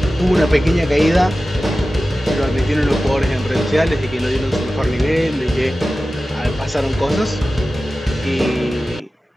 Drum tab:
CC |x-x-x-x-x-x-x-x-|x-x-x-x-x-x-x-x-|x-x-x-x-x-x-x---|x-x-x-x-x-x-x-x-|
SD |----o-------o---|----o-------o---|----o-------o-o-|--------o-------|
BD |o--o--o-o-----o-|---o--o-o-----o-|o--o--o-o-------|o-----o-----o-o-|

CC |x-x-x-x-x-x-x-x-|x-x-x-x-x-x-x-x-|x-x-x-x-x-x-x-x-|
SD |--------o-------|--------o-------|--------o-------|
BD |----o-----------|o-----o-----o-o-|----o-----------|